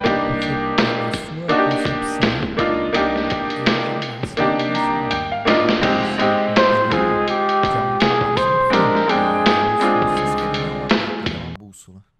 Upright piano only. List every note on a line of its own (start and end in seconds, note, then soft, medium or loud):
0.00 1.04 A#3 loud
0.00 0.24 B4 medium
0.05 1.05 D4 medium
0.05 1.06 D#4 medium
0.05 1.06 G4 loud
1.48 2.23 A#3 medium
1.48 2.24 D4 medium
1.48 2.24 D#4 medium
1.48 1.58 F#4 medium
1.58 2.28 G4 medium
2.57 2.84 A#3 medium
2.57 2.84 D4 medium
2.57 2.85 D#4 medium
2.57 2.86 F4 medium
2.93 3.94 A#3 medium
2.93 3.94 D4 medium
2.93 3.95 D#4 medium
2.93 3.95 G4 loud
4.37 5.12 A#3 medium
4.37 5.13 D4 medium
4.37 5.13 D#4 medium
4.37 5.14 G4 medium
4.74 5.08 A#5 medium
5.11 5.30 G5 medium
5.32 5.46 F5 medium
5.45 5.73 A#3 medium
5.45 5.73 D4 medium
5.45 5.74 D#4 medium
5.45 5.74 F4 medium
5.45 5.81 D#5 medium
5.81 6.09 G#3 medium
5.81 6.09 C4 medium
5.81 6.10 D#4 medium
5.81 6.11 G4 loud
6.18 6.70 G#3 medium
6.18 6.71 C4 medium
6.18 6.71 D#4 medium
6.18 6.72 G4 medium
6.90 7.91 G#3 medium
6.90 7.91 C4 medium
6.90 7.92 D#4 medium
6.90 7.93 F4 medium
8.70 8.98 G#3 medium
8.70 8.98 C4 medium
8.70 8.99 D4 medium
8.70 9.00 G4 medium
9.07 9.59 G#3 medium
9.07 9.59 C4 medium
9.07 9.60 D4 medium
9.07 9.61 G5 medium
9.80 10.80 G#3 medium
9.80 10.81 C4 medium
9.80 10.81 D4 medium
9.80 10.82 F4 medium